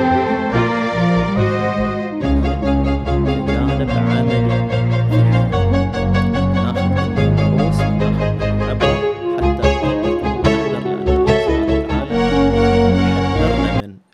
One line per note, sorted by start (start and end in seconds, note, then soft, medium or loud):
0.00 0.29 F2 medium
0.00 0.31 C4 medium
0.00 0.52 A4 soft
0.00 0.52 A4 medium
0.00 0.50 C5 medium
0.00 0.54 C5 medium
0.00 0.53 G5 medium
0.11 0.19 F2 soft
0.11 0.21 G4 medium
0.32 0.53 A3 medium
0.52 0.61 A#1 medium
0.52 0.94 A#3 medium
0.52 0.73 F4 medium
0.52 0.69 F4 medium
0.52 1.37 A#4 soft
0.52 0.94 A#4 medium
0.52 0.69 A#4 soft
0.52 0.94 D5 soft
0.52 1.38 D5 soft
0.52 0.93 F5 soft
0.94 1.03 A#1 soft
0.94 1.26 F3 medium
0.94 1.04 F4 soft
0.94 1.39 A#4 soft
0.94 1.39 D5 soft
0.94 1.36 F5 soft
1.16 1.24 A#1 soft
1.16 1.25 F4 soft
1.27 1.38 G3 medium
1.36 1.45 G#1 medium
1.36 2.02 G#3 medium
1.36 1.52 F#4 soft
1.36 1.58 F#4 soft
1.36 2.00 C5 soft
1.36 1.52 C5 soft
1.36 2.02 C5 soft
1.36 2.01 D#5 soft
1.36 2.02 D#5 soft
1.36 2.01 F#5 soft
1.59 1.67 G#1 soft
1.59 1.68 F#4 soft
1.80 1.88 G#1 soft
1.80 2.00 F#4 medium
1.80 1.90 F#4 soft
2.01 2.12 F4 medium
2.12 2.23 D#4 medium
2.22 2.60 C#2 medium
2.22 2.60 C#2 soft
2.22 2.81 C#3 medium
2.22 2.43 C#4 medium
2.22 2.31 G#4 soft
2.22 2.30 C#5 soft
2.22 2.32 F5 soft
2.43 2.64 F4 medium
2.43 2.53 G#4 soft
2.43 2.51 C#5 soft
2.43 2.53 F5 soft
2.62 3.01 C#2 soft
2.62 2.83 C#4 medium
2.62 2.73 G#4 soft
2.62 2.70 C#5 soft
2.62 2.73 F5 soft
2.84 2.94 C#4 medium
2.84 2.94 G#4 soft
2.84 2.92 C#5 soft
2.84 2.94 F5 soft
3.06 3.42 C#2 soft
3.06 3.42 C#2 medium
3.06 3.26 F4 medium
3.06 3.14 G#4 soft
3.06 3.14 C#5 soft
3.06 3.14 F5 soft
3.25 3.46 C4 medium
3.25 3.35 G#4 soft
3.25 3.34 C#5 soft
3.25 3.36 F5 soft
3.47 3.83 C#2 medium
3.47 3.83 C#2 soft
3.47 3.59 C#4 medium
3.47 3.55 G#4 soft
3.47 3.55 C#5 soft
3.47 3.56 F5 soft
3.60 3.67 C#4 medium
3.67 3.76 G#4 soft
3.67 3.75 C#5 soft
3.67 3.76 F5 soft
3.76 3.89 C4 medium
3.87 4.25 A#1 soft
3.87 4.24 A#2 medium
3.87 4.91 A#3 medium
3.87 3.96 C5 soft
3.87 3.96 C#5 soft
3.87 3.98 F5 soft
4.08 4.17 C5 soft
4.08 4.16 C#5 soft
4.08 4.17 F5 soft
4.28 4.66 A#1 medium
4.28 4.65 A#2 medium
4.28 4.37 C5 soft
4.28 4.36 C#5 soft
4.28 4.38 F5 soft
4.49 4.58 C5 soft
4.49 4.57 C#5 soft
4.49 4.58 F5 soft
4.69 5.07 A#1 medium
4.69 5.07 A#2 medium
4.69 4.79 C5 soft
4.69 4.77 C#5 soft
4.69 4.80 F5 soft
4.91 5.00 C5 soft
4.91 4.99 C#5 soft
4.91 5.00 F5 soft
5.10 5.48 A#1 medium
5.10 5.48 A#2 medium
5.10 5.20 D#4 medium
5.10 5.20 C5 soft
5.10 5.21 C#5 soft
5.10 5.19 F5 soft
5.31 5.42 C#4 medium
5.31 5.40 C5 soft
5.31 5.40 C#5 soft
5.31 5.40 F5 soft
5.40 5.52 C4 medium
5.50 5.89 F#1 medium
5.50 5.89 F#2 medium
5.50 5.72 A#3 medium
5.50 5.61 C#5 soft
5.50 5.61 F#5 soft
5.72 5.93 C#4 medium
5.72 5.81 C#5 soft
5.72 5.82 C#5 soft
5.72 5.82 F#5 soft
5.93 6.30 F#1 medium
5.93 6.30 F#2 medium
5.93 6.12 A#3 medium
5.93 6.02 C#5 soft
5.93 6.01 F#5 soft
6.14 6.34 A#3 medium
6.14 6.22 C#5 soft
6.14 6.23 C#5 soft
6.14 6.22 F#5 soft
6.34 6.71 F#1 medium
6.34 6.71 F#2 medium
6.34 6.56 C#4 medium
6.34 6.43 C#5 soft
6.34 6.44 C#5 soft
6.34 6.42 F#5 soft
6.54 6.76 A#3 medium
6.54 6.63 C#5 soft
6.54 6.64 C#5 soft
6.54 6.62 F#5 soft
6.75 7.12 F#1 medium
6.75 7.12 F#2 medium
6.75 6.90 C4 medium
6.75 6.83 C#5 soft
6.75 6.84 C#5 soft
6.75 6.85 F#5 soft
6.91 6.97 C4 medium
6.96 7.04 C#5 soft
6.96 7.06 C#5 soft
6.96 7.05 F#5 soft
7.04 7.17 A#3 medium
7.16 7.53 G#1 medium
7.16 7.53 G#2 medium
7.16 7.75 G#2 medium
7.16 8.18 G#3 medium
7.16 7.24 G#4 soft
7.16 7.25 C#5 soft
7.16 7.25 F5 soft
7.37 7.45 G#4 soft
7.37 7.46 C#5 soft
7.37 7.46 F5 soft
7.57 7.94 G#1 medium
7.57 7.94 G#2 medium
7.57 7.66 G#4 soft
7.57 7.66 C#5 soft
7.57 7.66 F5 soft
7.79 7.87 G#4 soft
7.79 7.87 C#5 soft
7.79 7.87 F5 soft
7.99 8.35 G#1 medium
7.99 8.35 G#2 medium
7.99 8.07 G#4 soft
7.99 8.07 C5 soft
7.99 8.08 D#5 soft
8.20 8.28 G#4 soft
8.20 8.28 C5 soft
8.20 8.28 D#5 soft
8.40 8.76 G#1 medium
8.40 8.76 G#2 medium
8.40 8.48 G#4 medium
8.40 8.48 C5 medium
8.40 8.49 D#5 medium
8.60 8.68 G#4 soft
8.60 8.69 C5 soft
8.60 8.69 D#5 soft
8.80 8.89 C#2 medium
8.80 8.90 C#2 medium
8.80 8.90 F4 medium
8.80 9.00 G#4 medium
8.80 9.01 C#5 medium
9.02 9.12 G#4 medium
9.22 9.39 F4 medium
9.41 9.51 C#2 soft
9.41 9.51 C#2 medium
9.41 9.50 F4 medium
9.41 9.51 G#4 soft
9.41 9.51 G#4 medium
9.63 9.71 C#2 medium
9.63 9.82 G#4 medium
9.63 9.83 G#4 medium
9.63 9.82 C#5 medium
9.82 9.91 C#2 medium
9.82 10.03 D#4 medium
9.82 9.91 G#4 soft
9.82 9.91 C5 soft
9.82 9.92 C5 medium
10.03 10.11 C#2 medium
10.03 10.12 C#2 medium
10.03 10.34 F4 medium
10.03 10.11 G#4 medium
10.03 10.12 C#5 medium
10.23 10.31 C#2 medium
10.23 10.32 C#2 soft
10.23 10.32 G#4 medium
10.23 10.33 G#4 medium
10.35 10.45 F#4 medium
10.44 10.52 C#2 medium
10.44 10.53 C#2 medium
10.44 11.03 C#3 medium
10.44 10.65 E4 medium
10.44 10.64 A4 medium
10.44 10.64 C#5 medium
10.44 10.64 E5 medium
10.66 10.75 G#4 medium
10.85 10.95 F#4 medium
11.05 11.14 C#2 medium
11.05 11.15 C#2 medium
11.05 11.26 F#4 medium
11.05 11.15 A4 medium
11.05 11.15 C#5 medium
11.26 11.35 C#2 medium
11.26 11.48 A4 loud
11.26 11.47 A4 medium
11.26 11.47 C#5 medium
11.26 11.47 E5 medium
11.47 11.55 C#2 medium
11.47 11.56 C#2 medium
11.47 11.68 E4 medium
11.47 11.56 A4 medium
11.47 11.56 B4 medium
11.47 11.56 D#5 soft
11.67 11.76 C#2 medium
11.67 11.77 C#2 medium
11.67 11.78 E4 medium
11.67 11.77 A4 medium
11.67 11.75 C#5 medium
11.67 11.77 E5 medium
11.89 11.97 C#2 medium
11.89 11.98 C#2 medium
11.89 12.00 D#4 medium
11.89 11.97 A4 medium
11.89 11.98 C#5 medium
11.98 12.03 C#4 medium
12.10 13.31 F#1 medium
12.10 13.31 F#2 medium
12.10 12.31 A#3 medium
12.10 12.49 A#4 medium
12.10 12.49 C#5 medium
12.10 12.49 F#5 medium
12.32 12.52 C#4 medium
12.52 12.71 A#3 medium
12.52 12.93 A#4 medium
12.52 12.91 C#5 medium
12.52 12.93 F#5 medium
12.72 12.93 A#3 medium
12.92 13.34 C#4 medium
12.92 13.76 A#4 medium
12.92 13.75 C#5 medium
12.92 13.35 F#5 medium
13.35 13.77 A#1 medium
13.35 13.77 A#2 medium
13.35 13.45 D#4 medium
13.35 13.77 F5 medium
13.56 13.66 C#4 medium
13.76 13.80 G#1 medium
13.76 13.80 G#2 medium
13.76 13.80 C4 medium
13.76 13.80 G#4 medium